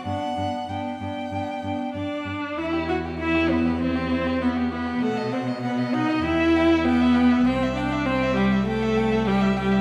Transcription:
<<
  \new Staff \with { instrumentName = "Violin" } { \time 4/4 \key g \major \tempo 4 = 98 d'8 d'8 d'8 d'8 d'8 d'8 d'8 d'8 | \key e \minor e'16 g'16 e'16 g'16 e'16 g'16 e'16 g'16 e'16 g'16 e'16 g'16 e'16 g'16 e'16 g'16 | fis''16 dis''16 fis''16 dis''16 fis''16 dis''16 fis''16 dis''16 g''16 e''16 g''16 e''16 g''16 e''16 g''16 e''16 | g''16 e''16 g''16 e''16 g''16 e''16 g''16 e''16 g''16 e''16 g''16 e''16 g''16 e''16 g''16 e''16 | }
  \new Staff \with { instrumentName = "Violin" } { \time 4/4 \key g \major fis''4 g''2 d''4 | \key e \minor e''8 fis''8 e''8 b'8 c''4 b'8 b'8 | a'8 c''8 b'8 dis''8 e''4 b'4 | c''8 d''8 c''8 g'8 a'4 g'8 g'8 | }
  \new Staff \with { instrumentName = "Viola" } { \time 4/4 \key g \major b8 b8 b8 b8 b8 b8 d'4 | \key e \minor e'8 fis'8 e'8 b8 c'4 b8 b8 | a8 c'8 b8 dis'8 e'4 b4 | c'8 d'8 c'8 g8 a4 g8 g8 | }
  \new Staff \with { instrumentName = "Cello" } { \clef bass \time 4/4 \key g \major g,8 g,8 g,8 g,8 g,8 g,8 g,8 g,8 | \key e \minor e,1 | b,2 e,2 | c,1 | }
>>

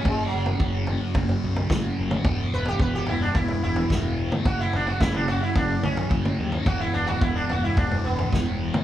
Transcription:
<<
  \new Staff \with { instrumentName = "Sitar" } { \time 4/4 \key fis \mixolydian \tempo 4 = 109 \tuplet 3/2 { gis8 fis4~ } fis16 r2 r8. | r8 b'16 g'16 b'16 g'16 e'16 d'16 e'8 e'8 r4 | fis'16 e'16 d'16 fis'16 e'16 d'16 fis'16 e'16 d'8 cis'8 r4 | fis'16 e'16 d'16 fis'16 e'16 d'16 fis'16 e'16 d'8 b8 r4 | }
  \new Staff \with { instrumentName = "Distorted electric guitar" } { \clef bass \time 4/4 \key fis \mixolydian <fis, cis fis>4. <fis, cis fis>4. <fis, cis fis>4 | <e, b, e>4. <e, b, e>4. <e, b, e>4 | <fis, cis fis>4. <fis, cis fis>4. <fis, cis fis>4 | <e, b, e>4. <e, b, e>4. <e, b, e>4 | }
  \new Staff \with { instrumentName = "Picked electric bass" } { \clef bass \time 4/4 \key fis \mixolydian fis,,8 fis,,8 fis,,4 fis,,8 b,,8 fis,,8 fis,,8 | e,,8 e,,8 e,,8 e,,8 e,,8 e,,8 e,,4 | fis,,8 fis,,8 fis,,4 fis,,8 b,,8 fis,,8 dis,8 | e,,8 e,,8 e,,8 e,,8 e,,8 e,,8 e,,4 | }
  \new DrumStaff \with { instrumentName = "Drums" } \drummode { \time 4/4 <bd tomfh>8. tomfh16 bd8 tomfh8 <bd tomfh>16 tomfh8 tomfh16 <bd sn>8. <tomfh toml>16 | <bd tomfh>8. tomfh16 bd8 tomfh8 <bd tomfh>16 tomfh8 tomfh16 <bd sn>8. <tomfh toml>16 | <bd tomfh>8 tomfh16 tomfh16 <bd sn>16 tomfh16 tomfh8 <bd tomfh>8 toml16 tomfh16 bd16 toml8 tomfh16 | <bd tomfh>8. tomfh16 bd8 tomfh8 <bd tomfh>16 tomfh8 tomfh16 <bd sn>8. <tomfh toml>16 | }
>>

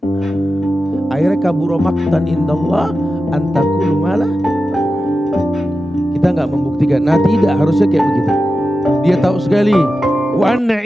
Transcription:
\new Staff \with { instrumentName = "Felt piano" } { \time 3/4 \key g \dorian \tempo 4 = 102 << { r2. | r2. | <bes' bes''>4. <a' a''>8 <g' g''>4 | <d' d''>2. |
<bes' bes''>4. <a' a''>8 <g' g''>4 | <d' d''>4. <d'' d'''>8 <c'' c'''>4 | } \\ { g,8 d8 d'8 c'8 d'8 d8 | f,8 e8 d'8 c'8 d'8 e8 | g,8 d8 d'8 c'8 d'8 d8 | f,8 d8 d'8 c'8 d'8 d8 |
g,8 d8 d'8 c'8 d'8 d8 | c8 c'8 d'8 c'8 d'8 c'8 | } >> }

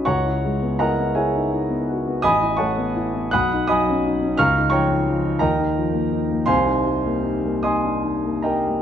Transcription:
<<
  \new Staff \with { instrumentName = "Grand piano" } { \time 6/8 \key cis \dorian \tempo 4. = 55 <cis'' fis'' ais'' cis'''>4 <ais' dis'' fis'' ais''>8 <gis' cis'' e'' gis''>8 r4 | <dis'' gis'' b'' dis'''>8 <cis'' fis'' a'' cis'''>4 <fis'' b'' dis''' fis'''>8 <dis'' gis'' b'' dis'''>4 | <eis'' ais'' cis''' eis'''>8 <cis'' g'' ais'' cis'''>4 <ais' dis'' g'' ais''>4. | \key c \minor <c'' f'' aes'' c'''>4. <ees'' aes'' c''' ees'''>4 <bes' ees'' g'' bes''>8 | }
  \new Staff \with { instrumentName = "Grand piano" } { \time 6/8 \key cis \dorian cis,16 e'16 gis16 b16 e'16 b16 e'16 dis'16 e'16 b16 fis'16 b16 | a,,16 e'16 a16 b16 e'16 b16 b,,16 dis'16 fis16 cis'16 dis'16 cis'16 | cis,16 dis'16 eis16 dis'16 eis16 dis'16 dis,16 dis'16 eis16 ais16 dis'16 ais16 | \key c \minor c,16 ees'16 g16 bes16 ees'16 bes16 ees'16 d'16 ees'16 bes16 g'16 bes16 | }
>>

